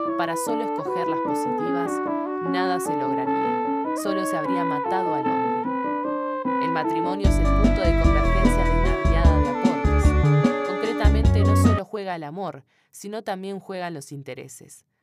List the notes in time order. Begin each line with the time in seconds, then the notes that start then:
0.05 E4 C#5
0.27 B4
0.46 D4 A4
0.79 C#5
0.85 F#4 B4
1.06 E4
1.25 D4 A4
1.46 B3
1.58 G#4
1.66 C#4
1.85 D4 F#4
2.05 D4 E4
2.26 F#4
2.45 C#4
2.86 D4 A4
3.04 C#4
3.25 C#4 A4
3.45 B3
3.65 C#4
3.85 D#4 B4
3.98 D#5
4.05 D#4 C#5
4.45 C#4 B4
4.84 F4 A4
5.06 D#4
5.23 C4 A4
5.44 B3
5.64 C4 B4
5.84 D4
6.04 D4 C5
6.45 C4 B4
6.84 E4 A4
7.04 D4
7.24 G1 D4 E4, kick, closed hi-hat
7.44 C#4 D5, closed hi-hat
7.63 D4 E5, snare, closed hi-hat
7.84 G1 E4, kick, closed hi-hat
8.04 G1 E4 D5, kick, snare, closed hi-hat
8.23 E1 C#5, closed hi-hat
8.43 D4 B4, snare, closed hi-hat
8.65 closed hi-hat
8.83 F#4 C#5, snare, closed hi-hat
9.05 G1 E4, kick, closed hi-hat
9.23 D2 D4 B4, kick, closed hi-hat
9.44 B3, closed hi-hat
9.54 A4
9.64 C#4, snare, closed hi-hat
9.84 D2 D4 G#4, kick, closed hi-hat
10.03 D2 D4 F#4, kick, closed hi-hat
10.23 D3 G#4, closed hi-hat
10.43 C#5, snare, closed hi-hat
10.65 closed hi-hat
10.83 D4, snare, closed hi-hat
11.03 C#2 C#4, kick, closed hi-hat
11.23 F#2 C#4, kick, closed hi-hat
11.38 C#5 D#5
11.43 B3, closed hi-hat
11.64 C#4 D#5, snare, closed hi-hat